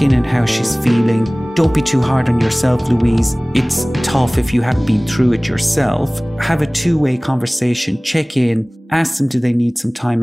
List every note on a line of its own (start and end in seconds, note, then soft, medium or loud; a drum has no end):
0.00 0.44 A1 medium
0.00 0.82 G3 medium
0.00 0.82 C4 medium
0.00 0.83 D4 medium
0.00 0.83 E4 medium
0.00 0.84 B4 medium
0.00 1.23 B4 medium
0.00 1.23 A5 medium
0.00 4.67 D6 medium
0.10 0.83 G4 loud
0.10 kick loud
0.10 closed hi-hat medium
0.48 0.66 A2 medium
0.48 closed hi-hat medium
0.70 0.84 D2 loud
0.86 1.59 G3 loud
0.86 1.59 B3 medium
0.86 1.60 D4 medium
0.86 1.60 F#4 medium
0.86 1.22 A4 loud
0.86 1.60 A4 loud
0.86 snare loud
0.86 closed hi-hat medium
1.08 closed hi-hat soft
1.25 1.43 E1 medium
1.25 4.68 G3 medium
1.25 3.91 A4 loud
1.25 4.68 F#5 medium
1.25 4.68 A5 medium
1.25 closed hi-hat medium
1.62 3.51 G3 medium
1.62 3.52 B3 medium
1.62 3.52 D4 medium
1.62 3.52 F#4 medium
1.62 3.53 A4 medium
1.62 kick loud
1.62 closed hi-hat medium
2.02 2.75 E1 loud
2.02 closed hi-hat medium
2.41 snare loud
2.41 closed hi-hat medium
2.79 2.97 E1 medium
2.79 closed hi-hat medium
3.00 3.52 E1 medium
3.00 kick medium
3.18 kick loud
3.18 closed hi-hat medium
3.56 4.49 E1 medium
3.56 snare medium
3.56 closed hi-hat medium
3.76 3.92 G3 medium
3.76 3.92 B3 medium
3.76 3.92 D4 medium
3.76 3.92 F#4 medium
3.76 3.92 B4 loud
3.94 4.67 G3 medium
3.94 4.67 B3 medium
3.94 4.67 D4 medium
3.94 4.67 F#4 medium
3.94 4.68 A4 loud
3.94 snare loud
3.94 closed hi-hat medium
4.15 closed hi-hat soft
4.33 kick loud
4.33 closed hi-hat medium
4.70 6.99 A1 medium
4.70 8.23 G3 medium
4.70 8.25 A3 medium
4.70 8.24 C4 medium
4.70 8.25 C4 medium
4.70 8.25 D4 medium
4.70 8.26 E4 medium
4.70 8.26 G4 medium
4.70 8.25 B4 medium
4.70 8.25 D5 medium
4.70 kick loud
4.70 crash medium
4.74 8.27 B4 medium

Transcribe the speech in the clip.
in on how she's feeling, don't be too hard on yourself, Louise. It's tough if you haven't been through it yourself. Have a two way conversation, check in, ask them, do they need some time